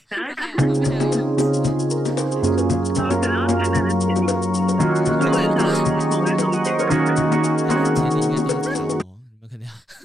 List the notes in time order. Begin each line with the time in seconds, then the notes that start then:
0.58 C#3 C4 D#4 F4 G#4 F5 C6 C#6, low conga, shaker
0.75 shaker
0.85 low bongo, low conga, shaker
0.99 C#3 C4 D#4 F4 G#4, low bongo, shaker
1.12 high bongo, shaker
1.37 C#3 C4 D#4 F4 G#4, low bongo, shaker
1.54 shaker
1.65 low conga, shaker
1.79 F4 G#4, shaker
1.90 A#4, shaker
2.05 low bongo, shaker
2.17 G#4 C5, high bongo, shaker
2.32 F4 G#4, shaker
2.42 F#2 F#3 A#3 C#4 F4 G#4 F5 A#5, shaker
2.58 high bongo, shaker
2.70 low conga, shaker
2.85 shaker
2.95 low bongo, low conga, shaker
3.09 F#2 A#3 C#4 F4 A#4, low bongo, shaker
3.23 high bongo, shaker
3.47 F#2 A#3 C#4 F4 A#4, low bongo, shaker
3.64 shaker
3.75 low conga, shaker
3.90 shaker
4.01 shaker
4.16 low bongo, shaker
4.28 high bongo, shaker
4.42 shaker
4.54 shaker
4.69 high bongo, shaker
4.79 D#3 A#3 C#4 F4 F#4 D#5, low conga, shaker
4.95 shaker
5.06 low bongo, low conga, shaker
5.19 D#3 A#3 C#4 F4 G#4, low bongo, shaker
5.33 high bongo, shaker
5.58 D#3 A#3 C#4 F4 G4, low bongo, shaker
5.67 G#4
5.75 shaker
5.85 low conga, shaker
6.00 shaker
6.12 shaker
6.26 low bongo, shaker
6.38 high bongo, shaker
6.53 D#5 F#5, shaker
6.65 C5 D#5, shaker
6.79 A#4 C#5, high bongo, shaker
6.90 D#3 A#3 C#4 D#4 F#4 G#4 F#5, low conga, shaker
7.06 shaker
7.17 low bongo, low conga, shaker
7.30 D#3 A#3 C#4 D#4 F#4, low bongo, shaker
7.44 high bongo, shaker
7.58 shaker
7.69 D#3 A#3 C4 D#4 F#4, low bongo, shaker
7.76 C#4
7.85 shaker
7.96 low conga, shaker
8.11 shaker
8.22 shaker
8.37 low bongo, shaker
8.49 high bongo, shaker
8.63 shaker
8.75 high bongo, shaker
8.90 high bongo, shaker
9.00 G#3